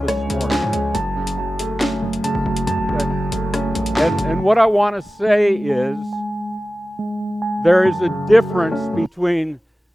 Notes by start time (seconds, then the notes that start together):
Already playing: C#3 F3 G#3 C#4 C#5 G#5
0.08 B1 G#3 C#5, cross-stick, closed hi-hat
0.19 C#2
0.30 C#2 C#3, closed hi-hat
0.41 closed hi-hat
0.51 F3 G#5, snare, clap
0.62 G#2
0.73 C#2 G#3, closed hi-hat
0.95 F#1 F#2 A5, closed hi-hat
1.16 C#3
1.27 closed hi-hat
1.38 F#3
1.59 A3, closed hi-hat
1.81 A3 C#4, snare, clap, closed hi-hat
2.02 F#2
2.13 closed hi-hat
2.24 C#3 A5, closed hi-hat
2.35 F#1
2.46 F#1 F#3
2.57 closed hi-hat
2.67 F#2 A5, closed hi-hat
2.78 F#1
2.89 F#1 C#3
3.00 closed hi-hat
3.10 F#3
3.32 F#1 A3, closed hi-hat
3.54 A3 C#4, cross-stick, closed hi-hat
3.75 A1 F#2, closed hi-hat
3.86 closed hi-hat
3.97 C#2 C#3 A5, snare, clap
4.08 F#2
4.18 F#1 F#3, closed hi-hat
4.40 G#5
5.27 G#3
5.70 G#5
6.13 G#5
6.99 G#3
7.42 G#5
7.85 F#2 A5
8.07 C#3
8.28 F#3
8.50 A3
8.72 A3 C#4
8.93 F#2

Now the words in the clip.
this morning. Okay? And, and what I want to say is there is a difference between